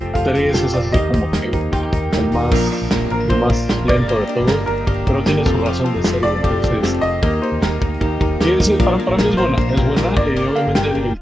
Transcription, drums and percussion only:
0.15 kick, closed hi-hat
0.35 closed hi-hat
0.54 snare, closed hi-hat
0.75 closed hi-hat
0.94 kick, closed hi-hat
1.14 kick, closed hi-hat
1.33 snare, closed hi-hat
1.53 kick, closed hi-hat
1.73 kick, closed hi-hat
1.93 kick, closed hi-hat
2.13 snare, closed hi-hat
2.32 open hi-hat
2.52 kick, crash
2.72 ride
2.91 snare, ride
3.10 ride
3.30 kick, ride
3.50 kick, ride
3.69 snare, ride
3.89 kick, ride
4.09 ride
4.29 ride
4.48 snare, ride
4.67 ride
4.87 kick, ride
5.07 kick, ride
5.26 snare, ride
5.46 kick, crash
5.66 ride
5.86 ride
6.04 snare, ride
6.24 ride
6.44 kick, ride
6.64 kick, ride
6.83 snare, ride
7.03 ride
7.23 kick, ride
7.43 ride
7.62 snare, ride
7.82 kick, ride
8.01 kick, ride
8.21 kick, ride
8.41 snare, ride
8.60 kick, open hi-hat, ride
8.80 kick, hi-hat pedal, ride
8.99 ride
9.19 snare, ride
9.38 ride
9.58 kick, ride
9.77 kick, ride
9.96 snare, ride
10.16 kick, ride
10.36 ride
10.56 ride
10.75 snare, ride
10.95 ride

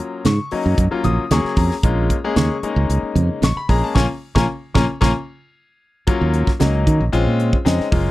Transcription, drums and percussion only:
0.25 snare, closed hi-hat, muted conga, high conga
0.51 open hi-hat
0.78 kick, closed hi-hat, muted conga
1.04 closed hi-hat, muted conga, high conga, low conga
1.31 snare, closed hi-hat, high conga
1.45 snare
1.56 kick, open hi-hat
1.71 snare
1.83 kick, closed hi-hat
2.10 kick, closed hi-hat
2.36 snare, closed hi-hat, muted conga, high conga
2.63 closed hi-hat
2.90 closed hi-hat
3.16 closed hi-hat, muted conga, high conga
3.42 snare, closed hi-hat, high conga
3.69 kick, open hi-hat
3.95 kick, snare, high conga
4.36 kick, snare, high conga
4.75 kick, snare, high conga
5.02 kick, snare, high conga
6.07 kick, closed hi-hat, muted conga
6.34 closed hi-hat
6.47 kick, snare
6.60 snare, closed hi-hat, high conga
6.87 kick, closed hi-hat
7.13 closed hi-hat
7.40 closed hi-hat, muted conga
7.53 kick
7.66 snare, closed hi-hat, high conga
7.80 snare
7.92 kick, open hi-hat

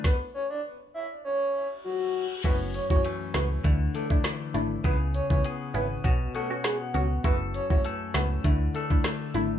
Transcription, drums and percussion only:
0.04 kick, snare
2.44 kick, closed hi-hat, crash
2.74 closed hi-hat
2.90 kick
3.04 closed hi-hat
3.34 cross-stick, snare, closed hi-hat
3.64 kick, closed hi-hat
3.95 closed hi-hat
4.10 kick
4.24 cross-stick, snare, closed hi-hat
4.54 closed hi-hat
4.84 kick, closed hi-hat
5.14 closed hi-hat
5.30 kick
5.45 closed hi-hat
5.75 closed hi-hat
6.04 kick, closed hi-hat
6.35 closed hi-hat
6.64 cross-stick, snare, closed hi-hat
6.94 closed hi-hat
7.24 kick, closed hi-hat
7.54 closed hi-hat
7.70 kick
7.85 closed hi-hat
8.14 cross-stick, snare, closed hi-hat
8.44 kick, closed hi-hat
8.75 closed hi-hat
8.90 kick
9.04 cross-stick, snare, closed hi-hat
9.34 closed hi-hat

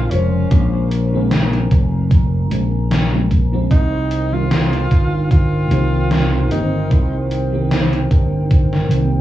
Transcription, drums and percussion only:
0.11 closed hi-hat
0.51 kick, closed hi-hat
0.91 closed hi-hat
1.31 snare, closed hi-hat
1.53 closed hi-hat
1.71 kick, closed hi-hat
2.11 kick, closed hi-hat
2.51 closed hi-hat
2.91 snare, closed hi-hat
3.31 kick, closed hi-hat
3.71 kick, closed hi-hat
4.11 closed hi-hat
4.51 snare, closed hi-hat
4.73 closed hi-hat
4.91 kick, closed hi-hat
5.31 kick, closed hi-hat
5.71 closed hi-hat
6.11 snare, closed hi-hat
6.51 closed hi-hat
6.91 kick, closed hi-hat
7.31 closed hi-hat
7.71 snare, closed hi-hat
7.93 closed hi-hat
8.11 kick, closed hi-hat
8.51 kick, closed hi-hat
8.73 snare
8.91 closed hi-hat

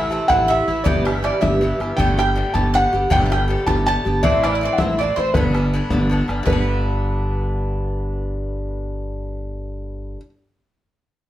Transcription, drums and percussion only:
0.30 bodhran
0.50 bodhran
0.86 bodhran
1.07 bodhran
1.24 bodhran
1.43 bodhran
1.64 bodhran
1.81 bodhran
1.98 bodhran
2.19 bodhran
2.55 bodhran
2.75 bodhran
3.11 bodhran
3.32 bodhran
3.68 bodhran
3.88 bodhran
4.24 bodhran
4.43 bodhran
4.78 bodhran
4.99 bodhran
5.35 bodhran
5.55 bodhran
5.90 bodhran
6.12 bodhran
6.29 bodhran
6.46 bodhran

